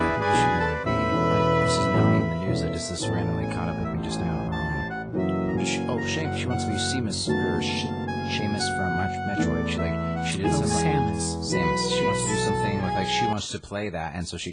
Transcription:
0.00 0.16 E4 medium
0.00 0.55 G#4 medium
0.00 0.19 B4 medium
0.00 0.15 D5 medium
0.00 0.16 E5 medium
0.21 0.57 G#4 medium
0.21 0.83 B4 medium
0.21 0.83 D5 medium
0.21 0.58 G#5 medium
0.32 0.55 B1 soft
0.32 0.55 B1 medium
0.32 0.55 B2 soft
0.32 0.55 E3 soft
0.32 0.55 B3 soft
0.32 0.55 D4 soft
0.32 0.55 G#4 soft
0.60 0.72 A4 medium
0.60 0.72 A5 medium
0.85 1.08 A1 medium
0.85 1.09 A2 soft
0.85 1.08 E3 soft
0.85 1.08 B3 soft
0.85 1.09 C#4 soft
0.85 1.09 A4 soft
0.85 2.44 B4 medium
0.85 2.18 E5 soft
0.85 2.43 B5 medium
1.11 1.88 E1 medium
1.11 1.90 E1 medium
1.11 1.90 E2 medium
1.11 1.89 E3 medium
1.11 1.89 B3 medium
1.11 1.90 C#4 medium
1.15 1.90 A4 medium
1.92 2.15 A1 medium
1.92 2.16 A1 medium
1.92 2.16 A2 medium
1.92 2.16 E3 medium
1.92 2.16 B3 medium
1.92 2.16 C#4 medium
1.92 2.16 A4 medium
2.20 2.97 E5 medium
2.46 2.70 E1 soft
2.46 2.71 E1 soft
2.46 2.70 E2 soft
2.46 2.70 E3 soft
2.46 2.70 B3 soft
2.46 2.70 C#4 soft
2.46 2.71 A4 soft
3.00 5.05 A1 medium
3.00 5.05 A2 soft
3.00 5.04 E3 soft
3.00 5.05 B3 soft
3.00 5.05 C#4 soft
3.00 5.06 A4 soft
3.00 3.40 A5 medium
3.43 3.84 G#5 medium
3.84 3.93 E5 medium
4.03 4.09 A5 medium
4.11 4.47 G#5 medium
4.52 4.88 A5 medium
4.90 5.02 F#5 medium
5.13 7.16 F#1 medium
5.13 7.16 F#2 medium
5.13 7.15 E3 soft
5.13 7.16 F#3 medium
5.13 7.16 A#3 soft
5.13 7.17 C#4 soft
5.13 7.17 F#4 medium
5.18 5.51 E5 medium
5.48 5.55 A#5 medium
5.57 5.93 G#5 medium
5.98 6.21 A#5 medium
6.24 6.35 F#5 medium
6.50 6.98 F#5 medium
7.25 9.28 F#1 medium
7.25 9.28 F#2 medium
7.25 9.27 D#3 soft
7.25 9.29 F#3 medium
7.25 9.28 A3 soft
7.25 9.29 B3 soft
7.29 9.30 F#4 medium
7.29 7.67 A5 medium
7.68 8.04 A5 medium
8.07 8.61 G#5 medium
8.60 9.42 F#5 medium
9.36 10.39 E2 medium
9.36 10.40 E2 medium
9.36 9.38 E3 soft
9.36 10.40 E3 medium
9.36 10.39 A3 soft
9.36 10.40 B3 soft
9.36 10.40 A4 soft
9.36 9.76 D5 medium
9.78 10.15 E5 medium
10.16 10.29 F#5 medium
10.43 11.46 E2 medium
10.43 11.47 E2 medium
10.43 11.47 E3 medium
10.43 11.46 G#3 soft
10.43 11.47 B3 soft
10.43 10.56 G#4 medium
10.43 11.48 G#4 medium
10.43 10.56 G#5 medium
10.70 11.21 G#4 soft
10.70 11.20 G#5 medium
11.50 13.33 B1 medium
11.50 13.33 B2 medium
11.50 13.33 E3 soft
11.50 13.33 B3 soft
11.50 11.89 B4 medium
11.50 13.33 B4 soft
11.50 11.89 B5 medium
11.90 12.28 B4 medium
11.90 12.33 B5 medium
12.29 12.80 A4 medium
12.29 12.81 A5 medium
12.82 13.33 G#4 medium
12.82 13.33 G#5 medium

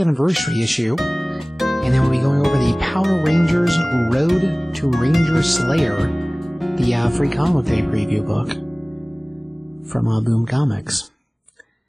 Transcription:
0.36 0.74 F#5 loud
0.98 1.78 D#2 medium
0.98 1.80 D#3 medium
0.98 1.40 F#3 medium
0.98 1.40 C#4 medium
0.98 1.40 F4 medium
0.98 1.37 D#5 medium
0.98 kick soft
0.98 closed hi-hat soft
1.20 closed hi-hat soft
1.40 cross-stick medium
1.40 closed hi-hat soft
1.60 1.99 G3 soft
1.60 1.99 A#3 medium
1.60 1.99 E4 medium
1.60 2.44 C5 medium
1.60 kick soft
1.80 2.01 C2 medium
1.80 2.62 C3 medium
1.80 kick medium
1.80 closed hi-hat soft
2.01 2.41 G2 medium
2.01 2.40 G3 medium
2.01 2.40 A#3 medium
2.01 2.40 E4 medium
2.01 cross-stick soft
2.01 closed hi-hat soft
2.24 closed hi-hat soft
2.44 2.64 C2 medium
2.44 3.24 B3 medium
2.44 3.24 D#4 medium
2.44 3.24 G#4 medium
2.44 3.04 C#5 medium
2.44 kick soft
2.44 closed hi-hat soft
2.64 3.45 F2 medium
2.64 3.25 F3 soft
2.64 kick medium
2.64 cross-stick medium
2.64 closed hi-hat soft
2.87 closed hi-hat soft
3.04 3.27 D#5 medium
3.04 closed hi-hat soft
3.26 3.65 G#3 medium
3.26 3.65 B3 medium
3.26 3.65 D4 medium
3.26 3.66 F5 medium
3.26 kick soft
3.26 closed hi-hat soft
3.47 3.68 A#1 medium
3.47 4.29 A#2 soft
3.47 kick medium
3.47 cross-stick medium
3.47 closed hi-hat soft
3.67 4.07 F2 medium
3.67 4.28 G#3 medium
3.67 4.28 B3 medium
3.67 4.28 D4 medium
3.67 4.07 F5 medium
3.67 closed hi-hat soft
3.91 closed hi-hat soft
4.11 4.31 A#1 medium
4.11 kick soft
4.11 cross-stick medium
4.11 closed hi-hat soft
4.29 5.11 D#2 medium
4.29 5.12 D#3 soft
4.29 4.72 F#3 medium
4.29 4.72 C#4 medium
4.29 4.73 F4 medium
4.29 4.92 D#5 medium
4.29 kick soft
4.29 closed hi-hat soft
4.53 closed hi-hat soft
4.73 cross-stick medium
4.73 closed hi-hat soft
4.92 5.32 F#3 medium
4.92 5.32 C#4 medium
4.92 5.32 F4 medium
4.92 5.15 C#5 medium
4.92 kick soft
4.92 closed hi-hat soft
5.13 5.34 A#1 medium
5.13 5.96 A#2 medium
5.13 5.55 F5 medium
5.13 kick medium
5.13 closed hi-hat soft
5.34 5.75 A#1 medium
5.34 5.73 F#3 medium
5.34 5.74 C#4 medium
5.34 5.74 F4 medium
5.34 cross-stick medium
5.34 closed hi-hat soft
5.56 5.76 F5 medium
5.56 closed hi-hat soft
5.77 5.97 D#2 medium
5.77 5.95 F#3 medium
5.77 5.95 C#4 medium
5.77 5.95 F4 medium
5.77 6.57 D#5 medium
5.77 kick soft
5.77 closed hi-hat soft
5.97 6.78 D#2 medium
5.97 6.79 D#3 medium
5.97 6.57 F#3 soft
5.97 6.57 C#4 soft
5.97 6.58 F4 medium
5.97 kick soft
5.97 cross-stick soft
5.97 closed hi-hat soft
6.21 closed hi-hat soft
6.41 closed hi-hat soft
6.60 6.99 F#3 medium
6.60 6.99 C#4 medium
6.60 7.00 F4 medium
6.60 kick soft
6.60 closed hi-hat soft
6.81 7.02 A#1 medium
6.81 7.63 A#2 soft
6.81 kick medium
6.81 cross-stick medium
6.81 closed hi-hat soft
7.04 7.43 A#1 medium
7.04 7.63 F#3 soft
7.04 7.63 C#4 medium
7.04 7.63 F4 medium
7.04 closed hi-hat soft
7.25 closed hi-hat soft
7.45 7.65 D#2 medium
7.45 kick soft
7.45 cross-stick medium
7.45 closed hi-hat soft
7.65 10.95 D#2 medium
7.65 10.95 D#3 medium
7.65 10.95 F#3 medium
7.69 10.95 C#4 medium
7.69 10.95 F4 medium

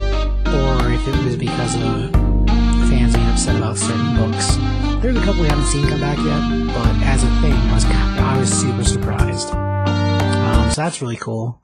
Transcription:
0.00 0.99 G1 medium
0.00 0.14 G4 medium
0.00 0.17 D5 medium
0.12 0.21 D#4 medium
0.12 cajon slap soft
0.46 0.93 F3 medium
0.46 0.93 A#3 medium
0.46 1.13 D#4 medium
0.46 0.93 D#4 medium
0.46 0.65 F4 medium
0.46 cajon slap soft
0.80 0.99 D#4 medium
0.80 cajon slap loud
1.12 2.03 G1 medium
1.12 2.07 D#3 medium
1.12 2.07 F3 medium
1.12 2.07 A#3 soft
1.12 1.22 D4 medium
1.12 1.32 G4 medium
1.12 cajon bass medium
1.47 1.94 C4 medium
1.47 1.66 D#4 medium
1.47 cajon slap soft
1.80 1.99 G4 medium
1.80 cajon slap soft
2.13 3.34 G1 medium
2.13 3.08 F3 medium
2.13 3.08 A#3 medium
2.13 2.52 D4 medium
2.13 3.08 D#4 medium
2.13 cajon bass medium
2.47 3.14 A#3 medium
2.47 cajon slap soft
2.81 3.00 F4 medium
2.81 cajon slap soft
3.14 3.61 F3 medium
3.14 3.61 A#3 medium
3.14 3.46 C4 medium
3.14 3.62 D#4 medium
3.14 3.34 D#4 medium
3.14 cajon slap loud
3.47 4.08 G2 medium
3.47 3.57 D4 loud
3.47 3.67 G4 medium
3.47 cajon bass medium
3.47 cajon slap soft
3.81 4.16 A#3 medium
3.81 4.01 D#4 medium
3.81 cajon slap soft
4.15 4.45 G2 medium
4.15 4.28 A3 medium
4.15 4.35 G4 medium
4.15 cajon slap soft
4.33 4.84 C4 medium
4.49 5.69 G1 medium
4.49 4.87 D4 medium
4.49 cajon bass loud
4.83 4.92 D4 medium
4.83 cajon slap soft
5.15 5.63 F3 medium
5.15 5.63 A#3 medium
5.15 5.50 D#4 medium
5.15 5.63 D#4 medium
5.15 5.35 F4 medium
5.15 cajon slap soft
5.50 5.69 D#4 medium
5.50 6.19 F4 medium
5.50 cajon slap loud
5.83 6.74 G1 medium
5.83 6.77 F3 medium
5.83 6.77 A#3 medium
5.83 6.78 D#4 medium
5.83 6.02 G4 medium
5.83 cajon bass medium
5.83 cajon slap soft
6.17 6.68 A#3 medium
6.17 6.36 D#4 medium
6.17 cajon slap soft
6.50 6.69 G4 medium
6.50 cajon slap soft
6.69 6.84 C4 medium
6.84 8.04 G1 loud
6.84 7.18 A3 medium
6.84 7.22 D4 medium
6.84 cajon bass medium
7.17 7.52 A#3 medium
7.17 cajon slap soft
7.51 7.98 A#2 medium
7.51 7.98 F3 medium
7.51 7.85 A3 medium
7.51 7.98 D#4 medium
7.51 7.70 F4 medium
7.51 cajon bass medium
7.51 cajon slap soft
7.84 8.82 G3 medium
7.84 8.03 D#4 medium
7.84 cajon slap medium
8.18 8.78 G2 medium
8.18 8.65 F3 medium
8.18 8.66 A#3 medium
8.18 8.66 D#4 medium
8.18 8.37 G4 medium
8.18 cajon slap medium
8.35 cajon slap medium
8.52 8.71 D#4 medium
8.52 cajon slap medium
8.85 9.15 G2 medium
8.85 9.05 G4 medium
8.85 cajon bass medium
9.02 cajon bass medium
9.19 9.34 G2 medium
9.19 10.74 D4 medium
9.19 9.38 F4 medium
9.19 cajon bass medium
9.19 shaker medium
9.52 10.43 G2 medium
9.52 9.71 D4 medium
9.52 cajon slap soft
9.85 10.52 F3 medium
9.85 10.52 A#3 medium
9.85 10.05 D4 medium
9.85 10.52 D4 medium
9.85 10.21 A#4 medium
9.85 cajon slap soft
10.20 10.39 A#3 medium
10.20 10.55 G4 medium
10.20 cajon slap loud
10.53 10.74 D2 medium
10.53 10.74 F3 medium
10.53 10.74 A#3 medium
10.53 10.74 D4 medium
10.53 10.74 A#4 medium
10.53 cajon bass medium
10.53 shaker medium

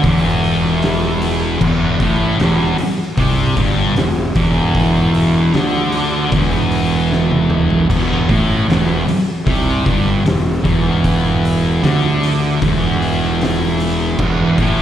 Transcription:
0.03 1.57 E1 loud
0.03 1.60 E2 loud
0.03 kick loud
0.03 open hi-hat loud
0.44 open hi-hat medium
0.65 snare soft
0.82 snare loud
0.82 open hi-hat medium
1.22 open hi-hat medium
1.61 1.98 E1 loud
1.61 1.99 E2 loud
1.61 kick medium
1.61 crash loud
2.00 2.37 A1 loud
2.00 2.38 A2 loud
2.00 kick loud
2.00 open hi-hat medium
2.39 2.76 E1 loud
2.39 2.77 E2 loud
2.39 snare loud
2.39 open hi-hat medium
2.78 muted fingered electric bass stroke soft
2.78 muted distorted electric guitar stroke medium
2.78 open hi-hat medium
3.17 3.54 C2 loud
3.17 3.56 C3 loud
3.17 kick loud
3.17 open hi-hat medium
3.57 3.94 G1 loud
3.57 3.95 G2 loud
3.57 kick loud
3.57 open hi-hat medium
3.96 4.33 E1 medium
3.96 4.28 E2 medium
3.96 snare loud
3.96 open hi-hat medium
4.35 5.50 E1 medium
4.35 5.52 E2 loud
4.35 kick loud
4.35 open hi-hat medium
4.74 kick loud
4.74 open hi-hat medium
5.14 open hi-hat medium
5.53 6.28 D2 loud
5.53 6.31 D3 loud
5.53 snare loud
5.53 open hi-hat medium
5.92 open hi-hat medium
6.32 7.86 E1 loud
6.32 7.88 E2 loud
6.32 kick loud
6.32 open hi-hat loud
6.71 open hi-hat medium
7.12 snare medium
7.31 high tom medium
7.50 mid tom loud
7.70 floor tom loud
7.89 8.26 E1 loud
7.89 8.28 E2 loud
7.89 kick loud
7.89 crash loud
8.29 8.66 A1 loud
8.29 8.67 A2 loud
8.29 kick loud
8.29 open hi-hat medium
8.68 9.05 E1 loud
8.68 9.06 E2 loud
8.68 snare loud
8.68 open hi-hat medium
9.08 muted distorted electric guitar stroke medium
9.08 muted fingered electric bass stroke soft
9.08 snare soft
9.08 open hi-hat medium
9.46 9.83 C2 loud
9.46 9.85 C3 loud
9.46 kick loud
9.46 open hi-hat medium
9.86 10.23 G1 loud
9.86 10.25 G2 loud
9.86 kick loud
9.86 open hi-hat medium
10.25 10.62 E1 medium
10.25 10.57 E2 medium
10.25 snare loud
10.25 open hi-hat medium
10.64 11.79 E1 medium
10.64 11.81 E2 loud
10.64 kick loud
10.64 open hi-hat medium
11.04 kick loud
11.04 open hi-hat medium
11.45 open hi-hat medium
11.83 12.58 D2 loud
11.83 12.60 D3 loud
11.83 snare loud
11.83 open hi-hat medium
12.23 open hi-hat medium
12.61 14.15 E1 loud
12.61 14.18 E2 loud
12.61 kick loud
12.61 open hi-hat medium
13.02 open hi-hat medium
13.24 snare soft
13.41 snare loud
13.41 open hi-hat medium
13.80 open hi-hat medium
14.19 14.55 E1 loud
14.19 14.57 E2 loud
14.19 kick loud
14.19 crash loud
14.58 14.81 A1 loud
14.58 14.81 A2 loud
14.58 kick loud
14.58 open hi-hat medium

